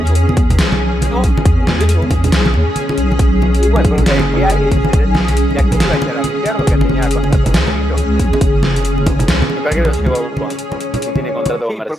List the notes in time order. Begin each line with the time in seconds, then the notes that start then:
Already playing: E2 C#4 G#4
0.07 closed hi-hat
0.15 closed hi-hat
0.29 muted conga, high conga
0.37 kick, closed hi-hat
0.50 closed hi-hat, low conga
0.59 B1, snare, closed hi-hat, muted conga
0.72 high conga
1.02 closed hi-hat, muted conga, high conga
1.24 B1, kick, closed hi-hat
1.37 muted conga, high conga
1.45 E2, kick, closed hi-hat
1.67 snare, high conga
1.81 closed hi-hat, muted conga
1.89 closed hi-hat
2.02 high conga
2.10 E2, kick, closed hi-hat, muted conga
2.24 closed hi-hat, low conga
2.32 B1, snare, closed hi-hat
2.46 high conga
2.54 E2, muted conga
2.76 closed hi-hat, high conga
2.89 muted conga
2.98 B1, closed hi-hat
3.12 high conga
3.19 B1, kick, closed hi-hat
3.42 muted conga, high conga
3.54 closed hi-hat
3.63 closed hi-hat
3.76 muted conga, high conga
3.85 kick, closed hi-hat
3.98 closed hi-hat, low conga
4.06 F#1, snare, closed hi-hat
4.19 muted conga, high conga
4.50 closed hi-hat, muted conga, high conga
4.72 F#1, kick, closed hi-hat
4.85 high conga
4.93 B1, kick, closed hi-hat, muted conga
5.15 snare, high conga
5.28 closed hi-hat, muted conga
5.37 closed hi-hat
5.51 high conga
5.58 B1, kick, closed hi-hat
5.72 closed hi-hat, muted conga, low conga
5.80 F#1, snare, closed hi-hat
5.93 high conga
6.02 muted conga
6.24 closed hi-hat, high conga
6.46 closed hi-hat, muted conga
6.59 high conga
6.67 F#1, kick, closed hi-hat
6.81 muted conga
6.89 high conga
7.02 closed hi-hat
7.11 closed hi-hat
7.23 muted conga, high conga
7.32 kick, closed hi-hat
7.46 closed hi-hat, low conga
7.54 C#2, snare, closed hi-hat, muted conga
7.67 high conga
7.97 closed hi-hat, muted conga, high conga
8.19 C#2, kick, closed hi-hat
8.33 muted conga, high conga
8.41 F#1, kick, closed hi-hat
8.63 snare, high conga
8.76 closed hi-hat, muted conga
8.85 closed hi-hat
8.98 high conga
9.06 F#1, kick, closed hi-hat, muted conga
9.19 closed hi-hat, low conga
9.28 C#2, snare, closed hi-hat
9.42 high conga
9.50 muted conga
9.71 A#1, closed hi-hat, high conga
9.85 muted conga
9.93 C#2, closed hi-hat
10.06 high conga
10.15 C#4 G#4 C#5, closed hi-hat
10.37 muted conga, high conga
10.50 closed hi-hat
10.59 closed hi-hat
10.72 muted conga, high conga
10.80 closed hi-hat
10.94 closed hi-hat, low conga
11.02 closed hi-hat
11.15 muted conga, high conga
11.46 closed hi-hat, muted conga, high conga